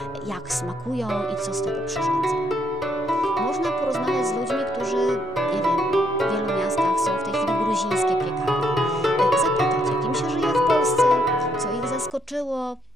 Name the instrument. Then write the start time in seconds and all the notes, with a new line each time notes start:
lute
Already playing: C#3 C#4
0.50 B2
1.09 F#3 D4
1.38 G3
1.67 A3
1.96 D3 E4
2.23 F#4
2.51 A4
2.82 F#3 D4
3.08 E4
3.23 G4
3.37 F#4
3.65 D4
3.94 E3 E4
4.07 F#4
4.49 A3 C#4
4.80 G3
5.08 F#3
5.36 E3 D4
5.64 E4
5.78 F#4
5.93 G4
6.20 A3 C#4
6.48 D4
6.78 E4
7.06 C#4
7.34 D4
7.47 E4
7.91 F#3 F#4
8.20 D3
8.47 C#3 G#4
8.62 A4
8.77 E3 G#4
9.04 F#3 A4
9.19 B4
9.32 E3 C#5
9.45 A4
9.59 D3 F#4
9.86 C#3
10.14 D3
10.42 E3 G#4
10.55 B4
10.70 F#3 A4
10.98 G#3 B4
11.11 E4
11.27 E3 B3
11.54 G#3
11.83 F#3